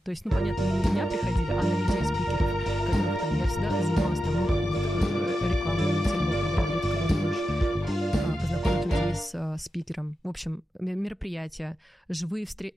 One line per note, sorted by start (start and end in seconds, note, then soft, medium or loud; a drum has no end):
0.30 0.54 G1 medium
0.30 8.48 D3 medium
0.30 8.48 G3 medium
0.30 8.48 A#3 medium
0.30 0.51 F4 medium
0.30 8.48 F4 medium
0.30 4.44 A#4 medium
0.30 0.44 A#4 medium
0.30 0.43 D5 medium
0.30 4.44 A#5 loud
0.30 kick loud
0.30 closed hi-hat medium
0.44 muted clean electric guitar stroke soft
0.57 0.79 G1 medium
0.57 0.68 F4 medium
0.57 0.69 A#4 medium
0.57 0.69 D5 medium
0.57 open hi-hat medium
0.71 0.82 F4 soft
0.71 0.82 A#4 soft
0.71 0.82 E5 medium
0.83 1.06 G2 medium
0.83 muted clean electric guitar stroke soft
0.83 kick medium
0.83 snare loud
0.83 closed hi-hat medium
0.83 tambourine loud
0.96 1.08 F4 medium
0.96 1.09 A#4 medium
0.96 1.09 D5 medium
1.09 1.20 F4 medium
1.09 1.21 A#4 medium
1.09 1.21 D5 medium
1.09 open hi-hat medium
1.22 1.34 A#1 medium
1.36 muted clean electric guitar stroke soft
1.36 kick loud
1.36 closed hi-hat medium
1.48 1.60 G1 medium
1.48 1.60 F4 medium
1.48 1.61 A#4 medium
1.48 1.62 D5 medium
1.61 1.84 G2 loud
1.61 1.73 F4 medium
1.61 1.73 A#4 medium
1.61 1.73 D5 medium
1.61 open hi-hat medium
1.88 2.02 F4 medium
1.88 2.01 A#4 medium
1.88 2.00 D5 medium
1.88 kick loud
1.88 snare loud
1.88 closed hi-hat medium
1.88 tambourine medium
2.00 2.12 D2 loud
2.00 muted clean electric guitar stroke soft
2.13 2.24 G1 medium
2.13 muted clean electric guitar stroke soft
2.13 open hi-hat medium
2.27 2.38 F1 medium
2.27 2.39 F4 medium
2.27 2.38 A#4 medium
2.27 2.38 D5 medium
2.40 2.62 G1 loud
2.40 2.54 F4 medium
2.40 2.53 A#4 medium
2.40 2.53 D5 medium
2.40 kick loud
2.40 closed hi-hat medium
2.54 muted clean electric guitar stroke soft
2.66 2.88 G1 loud
2.66 2.77 F4 medium
2.66 2.78 A#4 medium
2.66 2.78 D5 medium
2.66 open hi-hat medium
2.80 2.91 F4 medium
2.80 2.91 A#4 soft
2.80 2.90 E5 soft
2.92 3.14 G2 loud
2.92 kick medium
2.92 snare loud
2.92 closed hi-hat medium
2.92 tambourine loud
3.06 3.17 F4 medium
3.06 3.18 A#4 medium
3.06 3.19 D5 medium
3.19 3.29 F4 medium
3.19 3.30 A#4 medium
3.19 3.30 D5 medium
3.19 open hi-hat medium
3.31 3.42 D2 medium
3.31 muted clean electric guitar stroke soft
3.44 muted clean electric guitar stroke soft
3.44 kick loud
3.44 closed hi-hat medium
3.57 3.68 G1 medium
3.57 muted clean electric guitar stroke soft
3.70 3.92 G2 medium
3.70 3.85 F4 medium
3.70 3.83 A#4 medium
3.70 3.83 D5 loud
3.70 open hi-hat medium
3.84 muted clean electric guitar stroke soft
3.96 4.19 D2 loud
3.96 4.10 F4 medium
3.96 4.09 A#4 medium
3.96 4.08 D5 loud
3.96 kick loud
3.96 snare loud
3.96 closed hi-hat medium
3.96 tambourine medium
4.09 muted clean electric guitar stroke soft
4.22 4.45 F1 medium
4.22 muted clean electric guitar stroke soft
4.22 open hi-hat medium
4.35 4.47 F4 medium
4.35 4.47 A#4 medium
4.35 4.46 D5 medium
4.48 4.71 G1 loud
4.48 4.62 F4 medium
4.48 4.60 A#4 medium
4.48 7.83 D5 medium
4.48 4.60 D5 medium
4.48 7.83 D6 loud
4.48 kick loud
4.48 closed hi-hat medium
4.61 muted clean electric guitar stroke soft
4.74 4.98 G1 medium
4.74 4.85 F4 soft
4.74 4.85 A#4 medium
4.74 4.86 D5 medium
4.74 open hi-hat medium
4.86 4.99 F4 medium
4.86 4.98 A#4 medium
4.86 4.98 E5 medium
5.00 5.23 G2 medium
5.00 muted clean electric guitar stroke soft
5.00 kick medium
5.00 snare loud
5.00 closed hi-hat medium
5.00 tambourine loud
5.13 5.25 F4 medium
5.13 5.26 A#4 medium
5.13 5.26 D5 medium
5.26 5.37 F4 medium
5.26 5.38 A#4 medium
5.26 5.38 D5 medium
5.26 open hi-hat medium
5.39 5.51 A#1 medium
5.39 muted clean electric guitar stroke soft
5.52 muted clean electric guitar stroke soft
5.52 kick loud
5.52 closed hi-hat medium
5.66 5.77 G1 medium
5.66 muted clean electric guitar stroke soft
5.78 6.02 G2 loud
5.78 5.99 F4 medium
5.78 5.92 A#4 medium
5.78 5.91 D5 medium
5.78 open hi-hat medium
5.92 muted clean electric guitar stroke medium
6.04 kick loud
6.04 snare loud
6.04 closed hi-hat medium
6.04 tambourine medium
6.19 6.30 D2 medium
6.19 muted clean electric guitar stroke medium
6.31 6.46 G1 medium
6.31 6.45 F4 medium
6.31 6.43 A#4 medium
6.31 6.42 D5 medium
6.31 open hi-hat medium
6.46 6.57 F1 medium
6.56 6.79 G1 loud
6.56 6.77 F4 medium
6.56 6.69 A#4 medium
6.56 6.68 D5 medium
6.56 kick loud
6.56 closed hi-hat medium
6.69 muted clean electric guitar stroke soft
6.82 7.05 G1 medium
6.82 6.94 F4 medium
6.82 6.94 A#4 medium
6.82 6.94 D5 medium
6.82 open hi-hat medium
6.96 7.08 F4 soft
6.96 7.07 A#4 soft
6.96 7.07 E5 medium
7.09 7.31 G2 loud
7.09 kick loud
7.09 snare loud
7.09 closed hi-hat medium
7.09 tambourine loud
7.22 7.34 F4 medium
7.22 7.35 A#4 medium
7.22 7.35 D5 medium
7.35 7.46 F4 medium
7.35 7.47 A#4 medium
7.35 7.47 D5 medium
7.35 open hi-hat medium
7.48 7.59 D2 medium
7.48 muted clean electric guitar stroke soft
7.61 7.75 F4 medium
7.61 7.74 A#4 medium
7.61 7.73 D5 medium
7.61 kick loud
7.61 closed hi-hat medium
7.74 7.86 G1 medium
7.74 muted clean electric guitar stroke medium
7.87 8.10 G2 medium
7.87 8.64 F4 medium
7.87 8.63 F5 medium
7.87 muted clean electric guitar stroke medium
7.87 open hi-hat medium
8.01 8.13 F4 soft
8.01 8.12 A#4 medium
8.01 8.12 D5 medium
8.13 8.36 D2 medium
8.13 8.28 F4 medium
8.13 8.27 A#4 medium
8.13 8.26 D5 loud
8.13 kick loud
8.13 snare loud
8.13 closed hi-hat medium
8.13 tambourine loud
8.28 muted clean electric guitar stroke soft
8.40 8.61 F1 medium
8.40 muted clean electric guitar stroke soft
8.40 open hi-hat medium
8.53 8.64 F4 medium
8.53 8.64 A#4 medium
8.53 8.64 D5 soft
8.65 8.80 G1 medium
8.65 8.90 D3 medium
8.65 8.90 G3 medium
8.65 8.90 A#3 medium
8.65 8.80 D4 medium
8.65 8.81 F4 medium
8.65 8.90 F4 medium
8.65 8.80 A#4 medium
8.65 8.82 A#4 medium
8.65 8.82 D5 medium
8.65 8.80 F5 loud
8.65 kick loud
8.65 snare medium
8.65 tambourine medium
8.91 9.15 G1 medium
8.91 9.15 D4 loud
8.91 9.07 F4 medium
8.91 9.15 A#4 loud
8.91 9.07 A#4 medium
8.91 9.07 D5 medium
8.91 9.15 F5 loud
8.91 kick loud
8.91 crash medium
8.91 tambourine medium